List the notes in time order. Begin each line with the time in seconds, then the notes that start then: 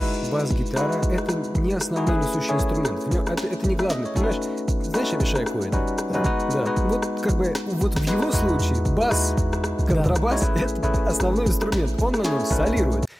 Already playing: E5
0.00 G#3 D#4 E4 F#4 B4
0.14 shaker
0.24 shaker
0.39 shaker
0.50 kick, shaker
0.66 shaker
0.76 G#3 D#4 E4 F#4 B4, cross-stick, shaker
0.92 shaker
1.03 kick, shaker
1.18 cross-stick, shaker
1.29 cross-stick, shaker
1.44 shaker
1.55 kick, shaker
1.70 shaker
1.80 cross-stick, shaker
1.96 G#3 D#4 E4 F#4 G#4, shaker
2.07 A3 C#4 E4 G#4 B4, kick, shaker
2.22 shaker
2.33 shaker
2.48 A3 C#4 E4 G#4 C#5, shaker
2.59 kick, shaker
2.75 shaker
2.85 cross-stick, shaker
3.01 shaker
3.11 kick, shaker
3.27 cross-stick, shaker
3.37 cross-stick, snare, shaker
3.53 shaker
3.64 kick, shaker
3.79 E5, cross-stick, shaker
3.90 D#5, snare, shaker
4.05 C#5, shaker
4.16 A3 C#4 D#4 F#4 A4, kick, shaker
4.24 B4
4.32 shaker
4.42 shaker
4.57 shaker
4.68 kick, shaker
4.84 shaker
4.94 A3 C#4 D#4 F#4 B4, cross-stick, shaker
5.10 shaker
5.20 kick, shaker
5.35 cross-stick, shaker
5.46 cross-stick, shaker
5.61 shaker
5.72 G3 C#4 D#4 F#4 B4, kick, shaker
5.88 shaker
5.98 cross-stick, shaker
6.13 G3 C#4 D#4 F#4 B4, shaker
6.24 G#3 B3 D#4 F#4 B4, kick, shaker
6.40 shaker
6.50 shaker
6.66 G#3 B3 D#4 F#4 B4, shaker
6.76 kick, shaker
6.92 shaker
7.02 cross-stick, shaker
7.18 shaker
7.29 kick, shaker
7.44 shaker
7.55 cross-stick, snare, shaker
7.70 shaker
7.81 kick, shaker
7.96 kick, cross-stick, snare, shaker
8.07 G#3 B3 D#4 F#4 B4, snare, shaker
8.22 cross-stick, shaker
8.33 E2 G#3 D#4 E4 F#4 B4, kick, shaker
8.49 shaker
8.59 E2, shaker
8.74 shaker
8.85 kick, shaker
9.01 shaker
9.11 D#2 G#3 D#4 E4 F#4 B4, cross-stick, shaker
9.27 shaker
9.37 E2, kick, shaker
9.53 cross-stick, shaker
9.64 cross-stick, shaker
9.79 C#2, shaker
9.90 kick, shaker
10.05 D#2, shaker
10.15 B1, cross-stick, shaker
10.31 G#3 D#4 E4 F#4 C#5, shaker
10.42 A1 A3 C#4 E4 G#4 B4, kick, shaker
10.57 shaker
10.68 shaker
10.83 A1 A3 C#4 E4 G#4 B4, shaker
10.94 kick, shaker
11.09 shaker
11.20 G#1, cross-stick, shaker
11.36 shaker
11.46 kick, shaker
11.61 cross-stick, shaker
11.72 A1, cross-stick, snare, shaker
11.87 shaker
11.98 kick, shaker
12.14 cross-stick, shaker
12.24 A3 C#4 E4 G#4 C#5, snare, shaker
12.40 shaker
12.50 B1 A3 C#4 D#4 F#4 B4, kick, shaker
12.66 shaker
12.77 B1, shaker
12.92 shaker